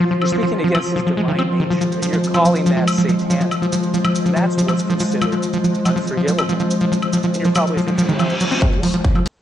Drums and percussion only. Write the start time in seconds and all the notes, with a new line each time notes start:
0.22 high woodblock
0.75 high woodblock
1.39 high woodblock
1.81 maracas
1.92 maracas
2.02 maracas
2.13 maracas
2.24 maracas
2.34 high woodblock, maracas
2.45 maracas
2.56 maracas
2.66 maracas
2.88 high woodblock, maracas
2.98 maracas
3.09 maracas
3.19 maracas
3.30 maracas
3.41 maracas
3.51 high woodblock, maracas
3.63 maracas
3.72 maracas
3.83 maracas
3.94 maracas
4.05 high woodblock, maracas
4.15 maracas
4.26 maracas
4.36 maracas
4.58 maracas
4.68 high woodblock, maracas
4.79 maracas
4.90 maracas
5.00 maracas
5.12 maracas
5.22 high woodblock, maracas
5.32 maracas
5.43 maracas
5.53 maracas
5.64 maracas
5.75 maracas
5.85 high woodblock, maracas
5.97 maracas
6.07 maracas
6.28 maracas
6.38 high woodblock, maracas
6.49 maracas
6.60 maracas
6.71 maracas
6.80 maracas
6.93 maracas
7.02 high woodblock, maracas
7.13 maracas
7.23 maracas
7.34 maracas
7.45 maracas
7.55 high woodblock, maracas
7.67 maracas
7.78 maracas
7.88 maracas
7.98 maracas
8.09 maracas
8.19 high woodblock, maracas
8.30 maracas
8.40 maracas
8.51 maracas
8.62 kick, closed hi-hat
8.73 closed hi-hat
8.83 open hi-hat
8.94 closed hi-hat
9.05 kick, closed hi-hat
9.15 closed hi-hat, high woodblock